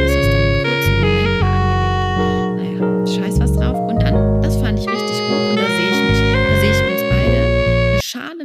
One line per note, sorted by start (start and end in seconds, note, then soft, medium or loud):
0.00 0.17 C#2 medium
0.00 1.03 C#3 medium
0.00 1.03 C#4 medium
0.00 1.03 F4 medium
0.00 0.72 G#4 medium
0.00 0.10 C5 loud
0.00 1.03 C#5 medium
0.09 0.63 C#5 medium
0.23 0.56 G#1 medium
0.64 1.05 A#4 medium
0.86 1.01 G1 medium
1.00 1.33 F#1 medium
1.00 1.93 F#3 medium
1.00 1.94 D#4 medium
1.00 1.95 G#4 medium
1.00 1.28 G#4 medium
1.00 1.95 A#4 medium
1.26 1.44 A#4 medium
1.40 2.37 F#1 medium
1.40 2.59 F#4 medium
2.16 2.64 F#3 medium
2.16 2.65 D#4 medium
2.16 2.65 G#4 medium
2.16 2.65 A#4 medium
2.80 3.84 F#3 medium
2.80 3.85 D#4 medium
2.80 3.85 G#4 medium
2.80 3.86 A#4 medium
3.36 3.68 C#2 medium
3.57 3.74 D#5 soft
3.74 3.96 F5 medium
3.96 4.11 A1 medium
3.96 4.34 D#5 medium
4.12 4.79 G#1 medium
4.12 5.06 G#3 medium
4.12 5.07 F#4 medium
4.12 5.07 A#4 medium
4.12 5.08 C#5 medium
4.87 4.96 G4 medium
4.95 5.55 G#4 medium
5.29 5.77 G#3 medium
5.29 5.77 F#4 medium
5.29 5.78 A#4 medium
5.29 5.78 C#5 medium
5.57 6.36 A#4 medium
5.91 6.96 G#3 medium
5.91 6.98 C#4 medium
5.91 6.97 F#4 medium
5.91 6.97 A#4 medium
6.09 6.42 G#1 medium
6.34 6.91 C5 loud
6.49 6.81 F#1 medium
6.89 8.01 C#5 loud
7.11 7.24 B1 medium
7.23 7.59 A#1 loud
7.23 8.01 A#3 medium
7.23 8.01 F4 medium
7.23 8.01 G#4 medium
7.23 7.34 C5 medium
7.33 8.01 C#5 medium
7.66 8.01 A#1 medium